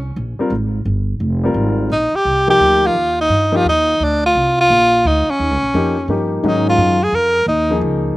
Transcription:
Already playing: upright bass C2
0.16 upright bass A#1
0.39 upright piano G3 C4 F4 A#4, muted upright bass stroke
0.50 upright bass G#1
0.85 upright bass G1
1.20 upright bass F1
1.43 upright piano G3 C4 F4 A#4
1.54 upright bass G#1
1.90 upright bass A#1, tenor saxophone D#4
2.13 tenor saxophone G4, muted upright bass stroke
2.25 upright bass C2
2.47 upright piano F3 A#3 D#4 G4, tenor saxophone G4
2.60 upright bass D2
2.86 tenor saxophone F4
2.95 upright bass D#2
3.21 tenor saxophone D#4
3.29 upright bass G2
3.52 upright piano F3 A#3 D#4 G4
3.56 tenor saxophone F4
3.65 upright bass D#2
3.69 tenor saxophone D#4
4.00 upright bass D2
4.04 tenor saxophone D4
4.26 tenor saxophone F4
4.35 upright bass C2
4.61 tenor saxophone F4
4.70 upright bass A#1
5.05 upright bass D2, tenor saxophone D#4
5.30 tenor saxophone C#4
5.39 upright bass D#2
5.51 upright bass C#2
5.62 upright bass A#1
5.74 upright bass F2, upright piano F3 A#3 D#4 G4
6.08 upright bass G2, upright piano F3 A#3 D#4 G4
6.43 upright bass G#2, upright piano D#3 F#3 G#3 C#4, tenor saxophone D#4
6.69 tenor saxophone F4
6.78 upright bass F#2
7.03 tenor saxophone G#4
7.12 upright bass F2, tenor saxophone A#4
7.46 upright bass D#2, tenor saxophone D#4
7.70 upright piano F3 A#3 D#4 G#4
7.81 upright bass C#2

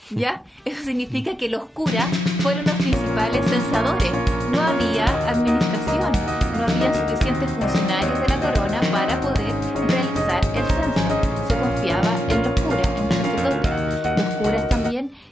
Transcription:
1.86 snare
1.99 snare
2.12 snare
2.26 snare
2.39 snare
2.66 snare
2.80 snare
2.92 picked electric bass A#1, grand piano A#2 A#3 C#4 F4 C#5, kick, closed hi-hat
3.06 closed hi-hat
3.20 closed hi-hat
3.32 picked electric bass G#1, grand piano A#3 C#4 F4 C#5, closed hi-hat
3.46 snare
3.60 closed hi-hat
3.72 picked electric bass A#1, grand piano A#3 C#4 F4 C#5, closed hi-hat
3.87 closed hi-hat
4.00 picked electric bass A#1, kick, closed hi-hat
4.13 grand piano A#3 C#4 F4 C#5, closed hi-hat
4.27 picked electric bass A#1, kick, closed hi-hat
4.40 closed hi-hat
4.53 picked electric bass A#2, snare
4.66 grand piano A#3 C#4 F4 C#5, closed hi-hat
4.80 picked electric bass F2, closed hi-hat
4.93 picked electric bass D2, closed hi-hat
5.06 picked electric bass D#2, grand piano D#3 A#3 D#4 F#4 C#5, kick, closed hi-hat
5.14 grand piano D#5
5.21 closed hi-hat
5.34 closed hi-hat
5.47 picked electric bass D#2, grand piano A#3 D#4 F#4 D#5, closed hi-hat
5.61 snare
5.74 closed hi-hat
5.87 picked electric bass C#2, grand piano A#3 D#4 F#4 D#5 A#5, closed hi-hat
6.01 grand piano G#5, closed hi-hat
6.14 picked electric bass D#2, grand piano F#5, kick, closed hi-hat
6.26 grand piano A#3 D#4 F#4 D#5, closed hi-hat
6.41 picked electric bass F2, kick, closed hi-hat
6.54 grand piano F5, closed hi-hat
6.67 picked electric bass D#2, grand piano D#5, snare
6.80 grand piano A#3 D#4 F#4 D#5, closed hi-hat
6.94 picked electric bass D2, closed hi-hat
7.08 closed hi-hat
7.20 picked electric bass D#2, grand piano D#3 C4 D#4 F#4 D#5, kick, closed hi-hat
7.35 closed hi-hat
7.48 closed hi-hat
7.61 picked electric bass C2, grand piano C4 D#4 F#4 D5, closed hi-hat
7.68 grand piano D#5
7.75 snare
7.88 closed hi-hat
8.01 picked electric bass D#2, grand piano C4 D#4 F#4 C#5, closed hi-hat
8.09 grand piano D#5
8.15 closed hi-hat
8.28 picked electric bass D#2, kick, closed hi-hat
8.41 grand piano C4 D#4 F#4 D#5, closed hi-hat
8.55 picked electric bass D#2, kick, closed hi-hat
8.69 closed hi-hat
8.82 picked electric bass D#3, snare
8.95 grand piano C4 D#4 F#4 D#5, closed hi-hat
9.09 picked electric bass D#2, closed hi-hat
9.22 picked electric bass G1, closed hi-hat
9.35 picked electric bass G#1, grand piano G#2 C#4 D#4 G#4 D#5, kick, closed hi-hat
9.49 closed hi-hat
9.62 closed hi-hat
9.75 picked electric bass G#1, grand piano C#4 D#4 G#4 C#5, closed hi-hat
9.82 grand piano D#5
9.89 snare
10.02 closed hi-hat
10.16 picked electric bass F1, grand piano C#4 D#4 G#4 D#5, closed hi-hat
10.29 closed hi-hat
10.43 picked electric bass G#1, kick, closed hi-hat
10.55 grand piano C#4 D#4 G#4 C5, closed hi-hat
10.69 picked electric bass A#1, grand piano A#5, kick, closed hi-hat
10.83 closed hi-hat
10.96 picked electric bass G#1, grand piano G#5, snare
11.09 grand piano C#4 D#4 G#4 D#5, closed hi-hat
11.23 picked electric bass A1, kick, closed hi-hat
11.36 closed hi-hat
11.50 picked electric bass A#1, grand piano A#2 C#4 F4 A#4 F5, kick, closed hi-hat
11.63 closed hi-hat
11.76 closed hi-hat
11.90 picked electric bass G#1, grand piano C#4 F4 A#4 F5, closed hi-hat
12.03 snare
12.17 closed hi-hat
12.30 picked electric bass A#1, grand piano C#4 F4 A#4 F5, closed hi-hat
12.44 closed hi-hat
12.57 picked electric bass A#1, kick, closed hi-hat
12.70 grand piano C#4 F4 A#4 F5, closed hi-hat
12.84 picked electric bass A#1, kick, closed hi-hat
12.97 closed hi-hat
13.11 picked electric bass A#2, snare
13.24 grand piano C#4 F4 A#4 F5, closed hi-hat
13.38 picked electric bass F2, closed hi-hat
13.51 picked electric bass D2, closed hi-hat
13.64 picked electric bass D#2, grand piano D#3 D#4 F#4 A#4 F5, kick, closed hi-hat
13.72 grand piano F#5
13.77 closed hi-hat
13.91 closed hi-hat
14.04 picked electric bass D#2, grand piano D#4 F#4 A#4 F#5, closed hi-hat
14.17 snare
14.31 closed hi-hat
14.44 picked electric bass C#2, grand piano D#4 F#4 A#4 F#5, closed hi-hat
14.58 closed hi-hat
14.71 picked electric bass D#2, kick, closed hi-hat
14.84 grand piano D#4 F#4 A#4 F#5, closed hi-hat

